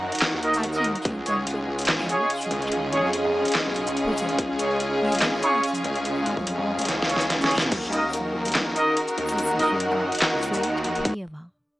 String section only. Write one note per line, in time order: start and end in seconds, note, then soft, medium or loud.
0.00 1.01 D#3 medium
0.00 1.01 D#4 medium
0.00 1.01 F#4 medium
0.00 1.01 A#4 medium
1.05 7.68 C#3 medium
1.05 7.68 C#4 medium
1.05 7.68 F4 medium
1.05 7.68 G#4 medium
7.72 11.14 D#3 medium
7.72 11.14 D#4 medium
7.72 11.14 F#4 medium
7.72 11.02 A#4 medium
11.05 11.14 G#4 medium